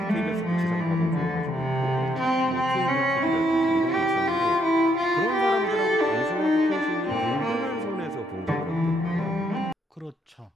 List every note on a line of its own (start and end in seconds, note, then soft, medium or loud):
0.09 0.45 A3 loud
0.45 0.79 F3 loud
0.80 1.15 E3 loud
1.15 1.49 D3 medium
1.50 2.18 C3 loud
2.19 2.53 C4 loud
2.54 2.88 C4 loud
2.88 3.23 C#4 loud
3.23 3.92 E4 loud
3.93 4.28 G4 medium
4.27 4.62 F4 loud
4.62 4.96 E4 loud
4.97 5.31 F4 medium
5.32 5.66 G4 loud
5.67 6.01 A4 loud
6.01 6.36 D4 loud
6.37 6.71 D#4 loud
6.72 7.06 D4 medium
7.07 7.39 A#2 medium
7.07 7.41 C4 medium
7.42 7.76 A#3 medium
8.48 8.55 D3 loud
8.65 9.00 E3 medium
9.03 9.19 F3 medium
9.19 9.53 G3 medium
9.54 9.72 C4 medium